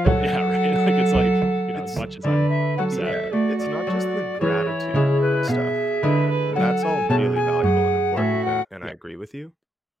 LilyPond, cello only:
\new Staff \with { instrumentName = "Cello" } { \clef bass \time 4/4 \key fis \minor \tempo 4 = 111 fis2.~ fis8 r8 | d4 fis4 a4 fis4 | e4 cis4 b,4 d4 | fis4 b,4 fis,4 a,4 | }